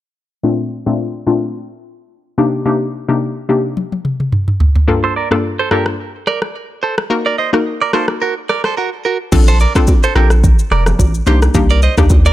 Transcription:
0.43 synth pluck A#2 A3 C4 D4 F4
0.86 synth pluck A#2 A3 C4 D4 F4
1.27 synth pluck A#2 A3 C4 D4 F4
2.38 synth pluck C3 A#3 D4 D#4 G4
2.65 synth pluck C3 A#3 D4 D#4 G4
3.08 synth pluck C3 A#3 D4 D#4 G4
3.49 synth pluck C3 A#3 D4 D#4 G4
3.77 high tom
3.92 high tom
4.05 mid tom
4.20 mid tom
4.32 mid tom
4.48 mid tom
4.60 floor tom
4.75 floor tom
4.88 synth pluck G2 A#3 D4 F4 A4
5.04 clean electric guitar A4 C5
5.16 clean electric guitar A#4 D5
5.31 synth pluck G2 A#3 D4 F4 A4, cross-stick
5.59 clean electric guitar A4 C5
5.71 synth pluck G2 A#3 D4 F4 A4, clean electric guitar G4 A#4, cross-stick
5.86 cross-stick
6.27 clean electric guitar A#4 D5, cross-stick
6.42 cross-stick
6.83 clean electric guitar A4 C5
6.98 cross-stick
7.10 synth pluck A#3 D#4 F#4 A#4
7.26 clean electric guitar A#4 D5
7.38 clean electric guitar C5 D#5
7.53 synth pluck A#3 D#4 F#4 A#4, cross-stick
7.82 clean electric guitar A#4 D5
7.93 synth pluck A#3 D#4 F#4 A#4, clean electric guitar A4 C5, cross-stick
8.08 cross-stick
8.22 clean electric guitar F#4 A#4
8.49 clean electric guitar A#4 D5, cross-stick
8.64 clean electric guitar A4 C5, cross-stick
8.77 clean electric guitar F#4 A#4
9.05 clean electric guitar F#4 A#4
9.32 sub bass A#1, synth pluck C4 D4 F4 A4, kick, crash, low conga, shaker
9.48 clean electric guitar A4 C5, shaker
9.60 clean electric guitar A#4 D5, shaker
9.75 synth pluck C4 D4 F4 A4, kick, cross-stick, shaker
9.87 kick, high bongo, shaker
10.03 clean electric guitar A4 C5, shaker
10.15 sub bass A#1, synth pluck C4 D4 F4 A4, clean electric guitar G4 A#4, cross-stick
10.30 cross-stick, shaker
10.44 kick, low conga, shaker
10.59 shaker
10.71 sub bass F1, clean electric guitar A#4 D5, cross-stick
10.86 cross-stick, low bongo, shaker
10.99 sub bass A1, kick, high bongo, low conga, shaker
11.14 shaker
11.26 sub bass C2, synth pluck A#3 D4 D#4 G4, clean electric guitar G4 C5, low bongo, shaker
11.42 cross-stick, high bongo, shaker
11.54 sub bass C2, synth pluck A#3 D4 D#4 G4, kick, low conga, shaker
11.70 clean electric guitar A#4 D5, shaker
11.82 clean electric guitar C5 D#5, shaker
11.97 sub bass D#2, synth pluck A#3 D4 D#4 G4, kick, cross-stick, shaker
12.10 kick, high bongo, shaker
12.26 clean electric guitar A#4 D5, shaker

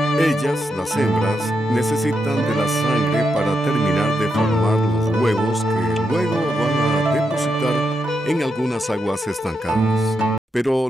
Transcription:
Already playing: cello D3, guzheng D3, pipa D5, erhu D5
0.46 erhu A4
0.54 erhu B4
0.61 erhu A4
0.71 erhu B4
0.79 erhu A4
0.86 erhu B4
0.91 cello A2, pipa A4
0.97 erhu A4, pipa A4
1.08 pipa A4
1.14 pipa A4
1.21 pipa A4, erhu B4
1.27 pipa A4
1.33 pipa B4, erhu B4
1.40 cello A2, pipa A4
1.45 erhu A4
2.13 pipa B4, erhu B4
2.37 cello D3, pipa D5, erhu D5
2.43 pipa D5
2.51 pipa D5
2.58 pipa D5
2.66 pipa D5
2.76 pipa D5
2.83 pipa D5
2.91 pipa D5
2.98 pipa D5
3.07 pipa D5
3.12 pipa D5, erhu E5
3.21 pipa D5
3.36 cello D3, pipa D5, erhu D5
4.31 guzheng A2, pipa B4
4.36 cello A2, pipa A4, erhu A4
5.07 pipa D5
5.13 erhu B4, pipa B4
5.36 cello A2, erhu A4, pipa A4
5.47 pipa A4
5.52 pipa A4
5.60 pipa A4
5.68 pipa A4
5.76 pipa A4
5.82 pipa A4
5.90 pipa A4
5.97 pipa A4
6.10 pipa B4, erhu B4
6.32 cello D3, pipa D5, erhu D5
6.42 pipa D5
6.50 pipa D5
6.55 pipa D5
6.65 pipa D5
6.71 pipa D5
6.77 pipa D5
6.85 pipa D5
6.94 pipa D5
7.05 pipa E5
7.11 erhu E5
7.31 cello D3, pipa D5, erhu D5
7.36 pipa D5
7.44 pipa D5
7.54 pipa D5
7.60 pipa D5
7.68 pipa D5
7.78 pipa D5
7.83 pipa D5
7.92 pipa D5
8.04 pipa B4, erhu B4
8.30 erhu A4
8.36 erhu B4
8.45 erhu A4
8.51 erhu B4
8.59 erhu A4
8.66 erhu B4
8.75 erhu A4
8.83 erhu B4
8.90 erhu A4
8.98 erhu B4
9.06 erhu A4
9.14 erhu B4
9.22 erhu A4
9.30 erhu B4
9.38 erhu A4
9.46 erhu B4
9.54 erhu A4
9.60 erhu B4
9.68 cello A2, pipa A4
9.73 erhu A4
10.19 guzheng A2, cello A2, pipa A4, erhu A4

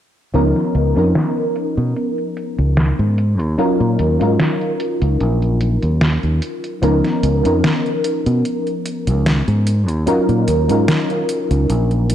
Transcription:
0.34 fingered electric bass C#2, fm electric piano F3 B3 C#4 D#4 A#4, closed hi-hat
0.56 snare, closed hi-hat
0.75 fingered electric bass C#2, closed hi-hat
0.95 fingered electric bass F2, fm electric piano F3 B3 C#4 D#4 A#4, closed hi-hat
1.15 snare, closed hi-hat
1.37 closed hi-hat
1.56 closed hi-hat
1.77 fingered electric bass B2, closed hi-hat
1.96 closed hi-hat
2.18 closed hi-hat
2.37 closed hi-hat
2.58 fingered electric bass C#2, closed hi-hat
2.77 snare, closed hi-hat
2.99 fingered electric bass G#2, closed hi-hat
3.18 closed hi-hat
3.40 fingered electric bass D#2, closed hi-hat
3.58 fm electric piano F#3 C#4 D#4 F4 A#4, muted fingered electric bass stroke, closed hi-hat
3.80 fingered electric bass A#2, closed hi-hat
3.99 fingered electric bass D#2, closed hi-hat
4.19 fingered electric bass G#2, fm electric piano F#3 C#4 D#4 F4 A#4, closed hi-hat
4.40 snare, closed hi-hat
4.61 closed hi-hat
4.80 closed hi-hat
5.02 fingered electric bass C#2, closed hi-hat
5.20 fingered electric bass A#1, closed hi-hat
5.42 closed hi-hat
5.61 closed hi-hat
5.83 fingered electric bass D#2, closed hi-hat
6.01 snare, closed hi-hat
6.23 fingered electric bass D#2, closed hi-hat
6.42 closed hi-hat
6.64 closed hi-hat
6.82 fingered electric bass C#2, fm electric piano F3 B3 C#4 D#4 A#4, closed hi-hat
7.04 snare, closed hi-hat
7.23 fingered electric bass C#2, closed hi-hat
7.43 fingered electric bass F2, fm electric piano F3 B3 C#4 D#4 A#4, closed hi-hat
7.64 snare, closed hi-hat
7.86 closed hi-hat
8.04 closed hi-hat
8.26 fingered electric bass B2, closed hi-hat
8.45 closed hi-hat
8.67 closed hi-hat
8.86 closed hi-hat
9.07 fingered electric bass C#2, closed hi-hat
9.26 snare, closed hi-hat
9.48 fingered electric bass G#2, closed hi-hat
9.67 closed hi-hat
9.88 fingered electric bass D#2, closed hi-hat
10.06 fm electric piano F#3 C#4 D#4 F4 A#4, muted fingered electric bass stroke, closed hi-hat
10.29 fingered electric bass A#2, closed hi-hat
10.48 fingered electric bass D#2, closed hi-hat
10.68 fingered electric bass G#2, fm electric piano F#3 C#4 D#4 F4 A#4, closed hi-hat
10.88 snare, closed hi-hat
11.10 closed hi-hat
11.29 closed hi-hat
11.51 fingered electric bass C#2, closed hi-hat
11.70 fingered electric bass A#1, closed hi-hat
11.91 closed hi-hat
12.10 closed hi-hat

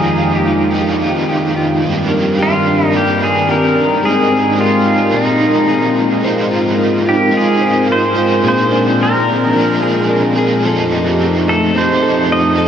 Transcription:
Already playing: analog synth pad F2 D#3 F3 G#3 G5, clean electric guitar F3 D#4 G4, overdriven electric guitar D#4 F4, pedal steel guitar G#4
0.35 pedal steel guitar G4
0.47 clean electric guitar F4
0.71 overdriven electric guitar F3 G#3, clean electric guitar D#4
0.75 overdriven electric guitar D#4 F4 G4
1.02 clean electric guitar F4
1.29 clean electric guitar G4
1.56 clean electric guitar F4
1.82 overdriven electric guitar G2 D#3 G3 A#3 D4 G4, analog synth pad G2 G3 C4 D4 A#4, clean electric guitar G2
2.09 clean electric guitar A#3, overdriven electric guitar D4 G4
2.14 overdriven electric guitar G3 A#3
2.39 pedal steel guitar F4, clean electric guitar G4
2.67 clean electric guitar D4
2.86 pedal steel guitar D#4
2.91 overdriven electric guitar G2 D#3, clean electric guitar A#3
2.95 overdriven electric guitar G3 A#3 D4, pedal steel guitar G4
2.99 overdriven electric guitar G4
3.21 clean electric guitar D4, pedal steel guitar G#4
3.49 clean electric guitar G4, pedal steel guitar A#4
3.75 clean electric guitar D4
4.03 analog synth pad G#2 G#3 G5, overdriven electric guitar G#3 C4 D#4, clean electric guitar G#3, pedal steel guitar G#4
4.31 clean electric guitar C4
4.56 overdriven electric guitar G#3 C4 D#4, clean electric guitar G4
4.61 pedal steel guitar F4, overdriven electric guitar G4
4.86 clean electric guitar D#4
5.10 overdriven electric guitar A#2 D#3 F3, clean electric guitar A#2, analog synth pad A#2 G#3 D#4
5.15 overdriven electric guitar A#3 D#4 G#4, pedal steel guitar D#4
5.41 clean electric guitar D#4
5.69 clean electric guitar G#4
5.96 clean electric guitar D#4
6.21 overdriven electric guitar G#3 D#4, clean electric guitar G#3 C5, analog synth pad C4 A#4
6.25 analog synth pad G#2 G#3 F4, overdriven electric guitar F4 C5
6.51 clean electric guitar F4
6.78 clean electric guitar D#4
7.06 clean electric guitar F4, pedal steel guitar G4
7.31 overdriven electric guitar G#3 D#4, clean electric guitar D#4
7.35 overdriven electric guitar F4 C5, pedal steel guitar G#4
7.61 clean electric guitar C5
7.88 clean electric guitar F4, pedal steel guitar C5
8.15 overdriven electric guitar F4 C5, clean electric guitar C5
8.20 overdriven electric guitar D#4
8.42 overdriven electric guitar A#2 D3 F3, clean electric guitar A#2 G#4, analog synth pad A#2 D4 A#4
8.47 overdriven electric guitar A#3 D4 G#4, pedal steel guitar C5
8.72 clean electric guitar D4
9.00 clean electric guitar A#3, pedal steel guitar A#4
9.27 clean electric guitar D4
9.53 overdriven electric guitar F3 A#3 D4, clean electric guitar F3
9.59 overdriven electric guitar G#4
9.82 clean electric guitar G#4
10.10 clean electric guitar D4
10.35 overdriven electric guitar A#3 D4 G#4, clean electric guitar G#4
10.41 overdriven electric guitar F3
10.62 analog synth pad F2 F3 A3 D#4 G4, overdriven electric guitar F3 C4, clean electric guitar F3 A4
10.68 overdriven electric guitar D#4 A4
10.93 clean electric guitar D#4
11.20 clean electric guitar C4
11.48 clean electric guitar D#4, pedal steel guitar A4
11.74 overdriven electric guitar F3 C4 D#4, clean electric guitar C4
11.78 overdriven electric guitar A4, pedal steel guitar C5
12.03 clean electric guitar A4
12.30 clean electric guitar D#4, pedal steel guitar D#5
12.55 overdriven electric guitar D#4 A4, clean electric guitar A4
12.61 overdriven electric guitar C4

